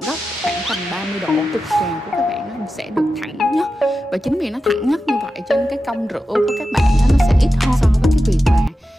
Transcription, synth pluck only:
0.01 G#5
0.44 F5
1.28 D#4
1.71 G#5
2.13 F5
2.97 D#4
3.40 G#5
3.81 C#5
4.66 G#4
5.08 G#5
5.51 C#5
6.35 G#4
6.77 G#5
7.20 F5
8.04 D#4
8.47 G#5

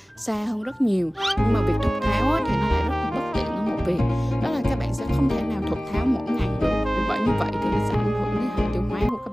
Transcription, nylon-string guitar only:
1.37 G#3 C4 D#4 G#4
1.50 C4 D#4 G#4
1.71 C4 D#4 G#4
1.82 G#3 C4 D#4 G#4
2.05 G#3 C4 D#4 G#4
2.16 C4 D#4 G#4
2.37 C4 D#4 G#4
2.47 G#3 C4 D#4 G#4
2.70 D#3 A#3 D#4 G4
2.80 A#3 D#4 G4
3.02 A#3 D#4 G4
3.13 D#3 A#3 D#4 G4
3.34 D#3 A#3 D#4 G4
3.45 A#3 D#4 G4
3.66 A#3 D#4 G4
3.77 D#3 A#3 D#4 G4
3.97 A#2 F3 A#3 C#4 F4
4.09 A#3 C#4 F4
4.31 A#3 C#4 F4
4.41 F3 A#3 C#4 F4
4.63 A#2 F3 A#3 C#4 F4
4.75 A#3 C#4 F4
4.98 A#3 C#4 F4
5.07 F3 A#3 C#4 F4
5.29 D#3 A#3 D#4 G4
5.40 A#3 D#4 G4
5.62 A#3 D#4 G4
5.74 D#3 A#3 D#4 G4
5.93 D#3 A#3 D#4 G4
6.06 A#3 D#4 G4
6.27 A#3 D#4 G4
6.39 D#3 A#3 D#4 G4
6.60 G#2 D#3 G#3 C4 D#4 G#4
6.71 G#3 C4 D#4 G#4
6.95 G#3 C4 D#4 G#4
7.05 G#3 C4 D#4 G#4
7.25 G#2 D#3 G#3 C4 D#4 G#4
7.38 G#3 C4 D#4 G#4
7.61 G#3 C4 D#4 G#4
7.70 G#3 C4 D#4 G#4
7.91 A#2 F3 G#3 D4 G#4
8.04 G#3 D4 G#4
8.25 G#3 D4 G#4
8.35 F3 G#3 D4 G#4
8.57 A#2 F3 G#3 D4 G#4
8.68 G#3 D4 G#4
8.89 G#3 D4 G#4
9.00 F3 G#3 D4 G#4

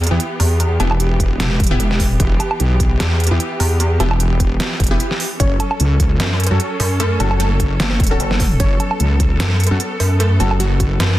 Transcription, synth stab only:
0.11 B3 E4 G4
0.80 B3 E4 G4
1.71 B3 E4 G4
3.31 B3 E4 G4
4.00 B3 E4 G4
4.91 B3 E4 G4
6.51 C#4 F#4 A4
7.20 C#4 F#4 A4
8.11 C#4 F#4 A4
9.71 C#4 F#4 A4
10.40 C#4 F#4 A4

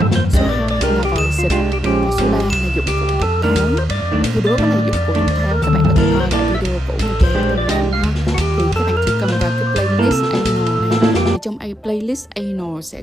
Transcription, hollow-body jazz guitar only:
0.33 G#3 D4 G4
0.81 G#3 D4 G4
1.50 G#3 D4 G4
1.83 F3 G#3 C#4
2.19 F3 G#3 C#4
3.43 D#3 A3 D4
4.12 D#3 A3 D4
4.58 D#3 A3 D4
5.14 D#3 A3 D4
5.96 A#3 E4 A4
6.31 A#3 E4 A4
7.34 G#3 D4 G4
7.67 G#3 D4 G4
9.98 A#3 E4 A4
11.01 A#3 E4 A4

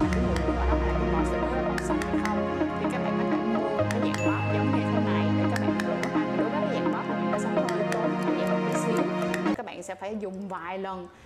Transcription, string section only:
0.01 D#3 F#3 A#3 F4 A#4
1.90 F2 C#3 F3 G#3 G#4
3.79 C3 D#3 G#3 D#4
5.68 F3 F4
7.57 D#3 F#3 A#3 A#4
9.46 F2 C#3 F3 G#3 F4 G#4

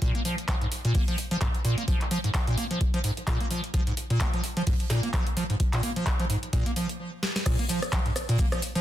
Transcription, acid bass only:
0.02 A#2
0.15 A#3
0.25 F3
0.48 F3
0.62 G#2
0.85 A#2
0.95 A#3
1.08 F3
1.31 F3
1.41 G#2
1.65 A#2
1.78 A#3
1.88 F3
2.11 F3
2.24 G#2
2.47 A#2
2.58 A#3
2.71 F3
2.94 F3
3.04 G#2
3.27 A#2
3.41 A#3
3.51 F3
3.74 F3
3.87 G#2
4.10 A#2
4.20 A#3
4.34 F3
4.57 F3
4.67 G#2
4.90 A#2
5.03 A#3
5.13 F3
5.37 F3
5.50 G#2
5.73 A#2
5.83 A#3
5.96 F3
6.20 F3
6.30 G#2
6.53 A#2
6.66 A#3
6.76 F3
7.46 A#2
7.59 A#3
7.69 F3
7.93 F3
8.06 G#2
8.29 A#2
8.39 A#3
8.52 F3
8.75 F3

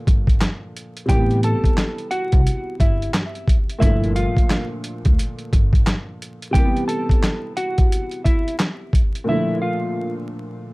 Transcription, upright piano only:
Already playing: A#2 D3 F3 A3
1.06 C3 E3
1.10 G3 A#3
1.19 B3
3.79 A#2 D3
3.83 F3 A3
6.51 C3 E3
6.56 G3 A#3
6.65 B3
9.24 A#2 D3
9.29 F3 A3

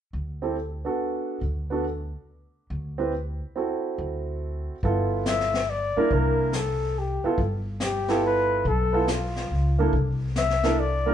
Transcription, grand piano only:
0.42 C4 E4 G4 A4
0.85 B3 D4 F#4 A4
1.70 B3 D4 F#4 A4
2.98 C4 E4 G4 B4
3.56 C4 E4 F#4 A4
4.84 B3 E4 F4 A4
5.97 A#3 D4 E4 A#4
7.24 B3 E4 F4 A4
8.09 B3 E4 F4 A4
8.93 B3 E4 F4 A4
9.79 A#3 D4 E4 A4
10.64 A#3 D4 E4 A4
11.06 A#3 D4 E4 A#4

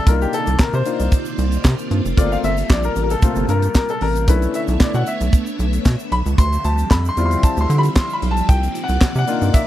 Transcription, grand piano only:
0.06 A#3 D4 D#4 F4 A#4
0.22 G4
0.34 A4
0.60 A#4
0.75 C5
0.86 A#3 D4 D#4 F4
2.17 A3 A#3 C4 F4 D5
2.32 F5
2.44 E5
2.71 D5
2.85 A#4
3.03 A#4
3.11 A4
3.23 A3 A#3 C4 F4
3.50 A#4
3.76 A#4
3.90 A4
4.02 A#4
4.28 A3 C#4 D4 E4 B4
4.55 E5
4.81 D5
4.95 F#5
5.07 E5
6.12 B5
6.38 C6
6.65 A5
6.91 B5
7.09 C6
7.17 G3 C4 E4 F4
7.26 C6
7.43 A5
7.61 C6
7.78 B5
7.96 C6
8.13 B5
8.31 A5
8.49 G5
8.84 F#5
9.18 F#5
9.27 A#3 D4 D#4 F4
9.54 E5

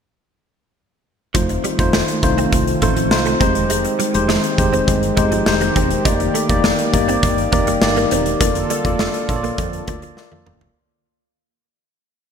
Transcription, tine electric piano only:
1.34 A3 D#4 F4 C5
1.78 A3 D#4 F4 C5
2.22 A3 D#4 F4 C5
2.82 A3 D#4 F4 C5
3.11 A3 D#4 F4 C5
3.40 G#3 D#4 G4 C5
4.14 G#3 D#4 G4 C5
4.58 G#3 D#4 G4 C5
5.17 G#3 D#4 G4 C5
5.46 G#3 D#4 G4 C5
6.05 A#3 D#4 G4 D5
6.49 A#3 D#4 G4 D5
6.93 A#3 D#4 G4 D5
7.52 A#3 D#4 G4 D5
7.81 A#3 D#4 G4 D5
8.40 A#3 F4 A4 D5
8.85 A#3 F4 A4 D5
9.29 A#3 F4 A4 C#5
9.36 D5
9.87 A#3 F4 A4 D5
10.17 A#3 F4 A4 D5

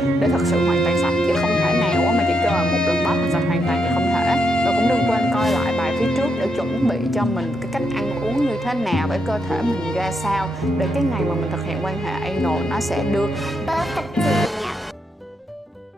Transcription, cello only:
Already playing: C#4
0.22 F4
1.33 G#4
1.62 F#4
1.92 F4
2.20 D#4
3.05 C#4
3.63 C4
3.91 A#3
4.18 A3
4.78 C#4
5.07 C4
5.38 A3
7.21 C#3
8.91 D#3
12.35 C#3
14.16 D#3

